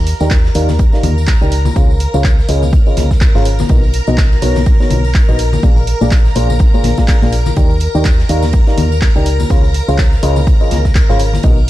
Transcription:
Already playing: D#2 A#4 A#5
0.07 closed hi-hat, open hi-hat
0.20 D#2 D#3 D#4 G4 A#4 D5 G5, tambourine
0.30 kick, snare, clap, closed hi-hat, tambourine
0.45 snare, tambourine
0.55 D#2 D#3 D#4 G4 A#4 D5 F5, closed hi-hat, open hi-hat
0.69 snare, tambourine, high conga
0.79 kick, closed hi-hat, tambourine
0.92 D#3 D#4 G4 A#4 D5 F5, snare, tambourine
1.03 D#2, closed hi-hat, open hi-hat, high conga
1.18 tambourine
1.27 kick, snare, clap, open hi-hat, tambourine
1.42 C#2 D#4 G4 A#4 D5 G5, closed hi-hat, tambourine
1.52 closed hi-hat, open hi-hat
1.65 tambourine, high conga
1.76 C#2 C#3 C#4 F4 G#4 C5 F5, kick, closed hi-hat, tambourine
1.91 tambourine
2.00 closed hi-hat, open hi-hat
2.14 C#2 C#3 C#4 F4 G#4 C5 F5, tambourine
2.24 kick, snare, clap, closed hi-hat, tambourine
2.39 snare, tambourine
2.49 C#2 C#3 C#4 F4 G#4 C5 D#5, closed hi-hat, open hi-hat
2.63 tambourine, high conga
2.73 kick, closed hi-hat, tambourine
2.86 C#3 C#4 F4 G#4 C5 D#5, tambourine
2.97 C#2, snare, closed hi-hat, open hi-hat, high conga
3.11 kick, snare, tambourine
3.21 kick, snare, clap, closed hi-hat, tambourine
3.35 G#1 C#3 C#4 F4 G#4 C5 F5, snare, tambourine
3.45 closed hi-hat, open hi-hat
3.59 snare, tambourine, high conga
3.69 B1 B2 B3 D#4 F#4 A#4 D#5, kick, closed hi-hat, tambourine
3.83 tambourine
3.93 closed hi-hat, open hi-hat
4.07 B1 B2 B3 D#4 F#4 A#4 D#5, tambourine
4.18 kick, snare, clap, closed hi-hat, tambourine
4.31 snare, tambourine
4.42 B1 B2 B3 D#4 F#4 A#4 C#5, closed hi-hat, open hi-hat
4.55 snare, tambourine, high conga
4.66 kick, closed hi-hat, tambourine
4.80 B2 B3 D#4 F#4 A#4 C#5, snare, tambourine
4.90 B1, closed hi-hat, open hi-hat, high conga
5.04 tambourine
5.14 kick, snare, clap, open hi-hat, tambourine
5.29 A#1 B3 D#4 F#4 A#4 D#5, closed hi-hat, tambourine
5.39 closed hi-hat, open hi-hat
5.53 tambourine, high conga
5.63 A#1 A#2 A#3 D4 F4 G#4 D5, kick, closed hi-hat, tambourine
5.77 tambourine
5.87 closed hi-hat, open hi-hat
6.01 A#1 A#2 A#3 D4 F4 G#4 D5, tambourine
6.11 kick, snare, clap, closed hi-hat, tambourine
6.25 snare, tambourine
6.36 A#1 A#2 A#3 D4 F4 G#4 C5, closed hi-hat, open hi-hat
6.50 tambourine, high conga
6.59 kick, closed hi-hat, tambourine
6.74 A#2 A#3 D4 F4 G#4 C5, tambourine
6.84 A#1, snare, closed hi-hat, open hi-hat, high conga
6.98 A#2 A#3 D4 F4 G#4 F5, kick, snare, tambourine
7.08 kick, snare, clap, closed hi-hat, tambourine
7.22 A#1 A#2 A#3 D4 F4 G#4 F5, snare, tambourine
7.33 closed hi-hat, open hi-hat
7.46 snare, tambourine, high conga
7.56 D#2 D#3 D#4 G4 A#4 D5 G5, kick, closed hi-hat, tambourine
7.71 tambourine
7.80 closed hi-hat, open hi-hat
7.95 D#2 D#3 D#4 G4 A#4 D5 G5, tambourine
8.05 kick, snare, clap, closed hi-hat, tambourine
8.19 snare, tambourine
8.29 D#2 D#3 D#4 G4 A#4 D5 F5, closed hi-hat, open hi-hat
8.43 snare, tambourine, high conga
8.53 kick, closed hi-hat, tambourine
8.67 D#3 D#4 G4 A#4 D5 F5, snare, tambourine
8.77 D#2, closed hi-hat, open hi-hat, high conga
8.92 tambourine
9.01 kick, snare, clap, open hi-hat, tambourine
9.15 C#2 D#4 G4 A#4 D5 G5, closed hi-hat, tambourine
9.26 closed hi-hat, open hi-hat
9.40 tambourine, high conga
9.50 C#2 C#3 C#4 F4 G#4 C5 F5, kick, closed hi-hat, tambourine
9.64 tambourine
9.74 closed hi-hat, open hi-hat
9.88 C#2 C#3 C#4 F4 G#4 C5 F5, tambourine
9.98 kick, snare, clap, closed hi-hat, tambourine
10.12 snare, tambourine
10.23 C#2 C#3 C#4 F4 G#4 C5 D#5, closed hi-hat, open hi-hat
10.36 tambourine, high conga
10.47 kick, closed hi-hat, tambourine
10.60 C#3 C#4 F4 G#4 C5 D#5, tambourine
10.71 C#2, snare, closed hi-hat, open hi-hat, high conga
10.85 kick, snare, tambourine
10.95 kick, snare, clap, closed hi-hat, tambourine
11.09 G#1 C#3 C#4 F4 G#4 C5 F5, snare, tambourine
11.19 closed hi-hat, open hi-hat
11.33 snare, tambourine, high conga
11.43 B1 B2 B3 D#4 F#4 A#4 D#5, kick, closed hi-hat, tambourine
11.58 tambourine

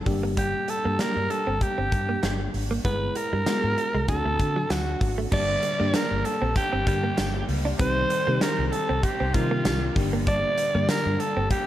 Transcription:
0.06 G1 G3 A#3 D4 G4, muted clean electric guitar stroke, kick, open hi-hat
0.23 A#3
0.37 G3 G4, kick, closed hi-hat
0.68 A4, muted clean electric guitar stroke, closed hi-hat
0.85 G2 A#3
0.99 G3 A#3 D4 G4 A#4, snare, closed hi-hat
1.16 G2
1.30 A4, muted clean electric guitar stroke, closed hi-hat
1.47 G1 C4
1.61 G4, kick, closed hi-hat
1.78 G1 C4
1.92 G2, muted clean electric guitar stroke, kick, closed hi-hat
2.09 A#3
2.23 G1 G3, snare, closed hi-hat
2.40 muted clean electric guitar stroke
2.54 G#1, open hi-hat
2.71 A#3
2.84 G1 G#3 B3 E4 G#4 B4, kick, closed hi-hat
3.15 A#4, muted clean electric guitar stroke, closed hi-hat
3.33 G2 G3
3.46 G#3 B3 E4 F#4, snare, closed hi-hat, tambourine
3.64 G#2
3.78 muted clean electric guitar stroke, closed hi-hat
3.94 C2 G#3
4.08 D2 A3 C4 D4 F#4 A4, kick, closed hi-hat
4.25 D2 A3
4.39 D3, muted clean electric guitar stroke, kick, closed hi-hat
4.56 F#3
4.70 D2 F#3 F#4, snare, closed hi-hat, tambourine
5.01 G#1, muted clean electric guitar stroke, kick, open hi-hat
5.18 A3
5.31 G1 G2 D3 G3 A#3 D4 G4 D5, kick, crash
5.63 muted clean electric guitar stroke, closed hi-hat
5.79 G2 D3 G3 A#3 D4 G4
5.94 D4 A#4, snare, closed hi-hat, tambourine
6.11 G1
6.25 A4, muted clean electric guitar stroke, closed hi-hat
6.42 A#1 C4
6.55 G2 D3 G3 G4, kick, closed hi-hat
6.73 G1 C4
6.86 G2 D3 G3 A#3 D4 G4, muted clean electric guitar stroke, kick, closed hi-hat
7.03 A#3
7.17 G1 G3, snare, closed hi-hat, tambourine
7.34 muted clean electric guitar stroke
7.48 C#2 D3 G3, open hi-hat
7.65 D4
7.78 C2 C3 D#3 G3 C4 D#4 G4 C5, kick, closed hi-hat
8.10 muted clean electric guitar stroke, closed hi-hat
8.27 C3 D#3 G3 A#3 C4 D#4 G4
8.41 D4 A#4, snare, closed hi-hat, tambourine
8.58 C2
8.67 A#4
8.72 A4, muted clean electric guitar stroke, closed hi-hat
8.89 C2 C4
9.03 C3 G3 C4 G4, kick, closed hi-hat
9.20 C2 C4
9.34 C3 D#3 G3 C4 D#4 F4 A#4, muted clean electric guitar stroke, kick, closed hi-hat
9.51 A#3
9.65 C2 G3, snare, closed hi-hat, tambourine
9.95 G1 G2 D3 G3 A#3 D4 G4, muted clean electric guitar stroke, kick, open hi-hat
10.13 A#3
10.27 G3 D5, kick, closed hi-hat
10.58 muted clean electric guitar stroke, closed hi-hat
10.74 G2 D3 G3 A#3 D4 G4
10.89 D4 A#4, snare, closed hi-hat, tambourine
11.06 G2
11.20 A4, muted clean electric guitar stroke, closed hi-hat
11.37 G1 C4
11.50 G2 D3 G3 G4, kick, closed hi-hat

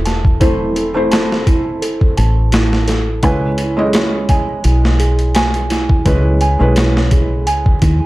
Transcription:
Already playing: E1 A3 C4 E4 E5
0.05 A5, snare, closed hi-hat
0.25 kick
0.40 A3 C4 E4 C5, kick, closed hi-hat
0.76 A4, closed hi-hat
0.94 A3 C4 E4 C5
1.11 A5, snare, closed hi-hat
1.32 snare
1.47 E4, kick, closed hi-hat
1.82 A4, closed hi-hat
2.01 kick
2.17 A1 A5, closed hi-hat
2.52 E4, snare, closed hi-hat
2.73 snare
2.88 A4, snare, closed hi-hat
3.23 C#2 G#3 C#4 E4 B4 G#5, kick, closed hi-hat
3.58 E4, closed hi-hat
3.77 G#3 C#4 E4 D#5
3.93 G#4, snare, closed hi-hat
4.29 G#5, kick, closed hi-hat
4.64 B1 E4, closed hi-hat
4.85 snare
5.00 G#4, closed hi-hat
5.19 closed hi-hat
5.35 G#5, snare, closed hi-hat
5.54 closed hi-hat
5.70 E4, snare, closed hi-hat
5.89 kick
6.05 C#2 G#3 C#4 E4 G#4 B4, kick, closed hi-hat
6.41 G#5, closed hi-hat
6.59 B1 G#3 C#4 E4 B4
6.76 E4, snare, closed hi-hat
6.97 snare
7.11 G#4, kick, closed hi-hat
7.47 C#2 G#5, closed hi-hat
7.66 kick
7.82 D#2 E4, kick, closed hi-hat

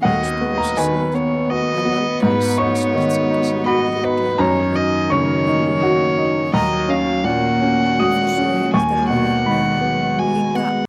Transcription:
Already playing: F#4
0.02 D#2 B3 B4 D#5 F#5
0.41 B3
0.58 A#5
0.77 D#3 B4 G#5
1.14 B3 C#5
1.50 F#4 D#5
1.85 B3
2.23 G#2 F#4 B4 D#5
2.58 D#4 C#5 C#6
2.95 D#3
3.30 D#4
3.66 F#4 D#5 B5
4.03 D#4 B4
4.38 F#2 D#3 A#3 C#5 A#5
4.75 D#4 D#5
5.10 C#3 C#5 C#6
5.48 D#4
5.83 F#4
6.18 D#4
6.54 D#2 F#3 F#4 C#5 D#5 A#5
6.88 C#4 F5
7.24 A#2 A#3 F#5
7.61 C#4
7.99 G#3 F#4 D#6
8.37 F#3 C#4
8.74 D#2 G#3 A#3 G#4 G#5 C#6
9.10 B2 F#5
9.46 D#3 G#3 B5
9.81 F#3 B3
10.18 G#3 F#4 G#5
10.55 B3 F#5

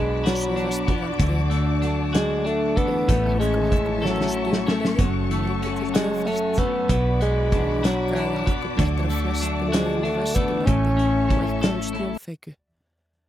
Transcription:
Already playing: B1 B2 F#3 G#3 B3 D4 F#4 D5 B5 D6
0.25 B2 F#3 B3 D4 F#4, snare, closed hi-hat
0.56 F#3 B3 D4 F#4, closed hi-hat
0.88 B3 D4 F#4, kick, closed hi-hat
1.19 D2 D3 F#3 A3 D4 F#4 A5, kick, closed hi-hat
1.51 A3 D4 F#4, closed hi-hat
1.82 F#3 A3 D4 F#4, closed hi-hat
2.14 D3 F#3 G#3 D4 F#4, snare, closed hi-hat
2.45 F#3 A3 D4 F#4, closed hi-hat
2.76 A3 B3 D4 F#4, kick, closed hi-hat
3.07 A1 A2 E3 A3 C#4 E4 A4 C#5 E5 A5 C#6, kick, closed hi-hat
3.40 G#3 C#4 E4, closed hi-hat
3.72 C#4 E4, kick, closed hi-hat
4.03 A2 E3 F#3 A3 C#4 E4 A4, snare
4.21 snare
4.35 A3 C#4 E4 A4
4.53 snare
4.67 A3 C#4 E4 A4, snare
4.85 snare
4.99 F#1 F#2 C#3 F#3 A3 C#4 F#4 C#5 A5, kick, closed hi-hat
5.30 F#3 A3 C#4 F#4, closed hi-hat
5.62 F#3 A3 C#4 F#4, closed hi-hat
5.94 F#2 C#3 F#3 G#3 C#4 F#4, snare, closed hi-hat
6.26 F#3 A3 C#4 F#4, closed hi-hat
6.58 F#3 A3 B3 C#4 F#4, kick, closed hi-hat
6.89 B1 B2 F#3 B3 D4 F#4 D5 B5 D6, kick, closed hi-hat
7.20 G#3 B3 D4 F#4, closed hi-hat
7.52 F#3 B3 D4 F#4, kick, closed hi-hat
7.84 B2 F#3 B3 D4 F#4, snare, closed hi-hat
8.15 F#3 B3 D4 F#4, closed hi-hat
8.47 B3 D4 F#4, kick, closed hi-hat
8.79 D2 D3 F#3 A3 D4 F#4 A5, kick, closed hi-hat
9.10 A3 D4 F#4, closed hi-hat
9.41 F#3 A3 D4 F#4, closed hi-hat
9.68 A3
9.73 D3 F#3 G#3 D4 F#4, snare, closed hi-hat
10.03 F#3 A3 D4, closed hi-hat
10.07 F#4
10.35 A3 B3 D4 F#4, kick, closed hi-hat
10.66 A1 A2 E3 A3 C#4 E4 A4 C#5 E5 C#6, kick, closed hi-hat
10.98 A3 C#4 E4 A4, closed hi-hat
11.30 A3 C#4 E4 A4, kick, closed hi-hat
11.62 A2 E3 A3 C#4 E4 A4, snare, closed hi-hat
11.94 A3 C#4 E4 A4, closed hi-hat

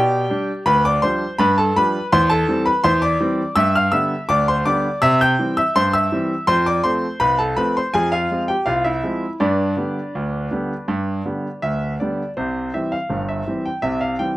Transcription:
Already playing: B2 G4 D5 G5
0.30 G3 D4
0.66 D2 B4 B5
0.85 D5 D6
1.02 F3 G3 D4 C5 C6
1.38 G2 B4 B5
1.58 A4 A5
1.76 F3 G3 D4 B4 B5
2.12 E2 C5 C6
2.30 A4 A5
2.48 E3 G3 C4
2.66 B4 B5
2.84 E2 C5 C6
3.02 D5 D6
3.21 E3 G3 C4
3.56 G2 E5 E6
3.75 F5 F6
3.92 D3 G3 B3 E5 E6
4.29 D2 D5 D6
4.48 C5 C6
4.66 D3 G3 B3 D5 D6
5.02 C3 E5 E6
5.21 G5 G6
5.39 E3 G3 C4
5.57 E5 E6
5.76 G2 C5 C6
5.93 E5 E6
6.12 E3 G3 C4
6.47 F2 C5 C6
6.66 D5 D6
6.84 F3 A3 C4 C5 C6
7.20 C2 B4 B5
7.39 A4 A5
7.57 F3 A3 C4 B4 B5
7.77 C5 C6
7.94 F2 G#4 G#5
8.12 F4 F5
8.31 F3 G#3 C4
8.48 G4 G5
8.66 C2 F4 F5
8.84 E4 E5
9.03 F3 G#3 C4
9.40 G2 D4 B4 D5
9.77 D3 G3 B3
10.15 D2
10.51 D3 G3 B3
10.88 G2
11.25 D3 G3 B3
11.62 D2 E5
12.00 D3 G3 B3 D5
12.37 C2 C3 C5
12.74 E3 G3 C4 E5
12.92 F5
13.10 G1 G2
13.29 E5
13.48 E3 G3 C4
13.66 G5
13.82 C2 C3 E5
14.01 F5
14.19 E3 G3 C4 G5

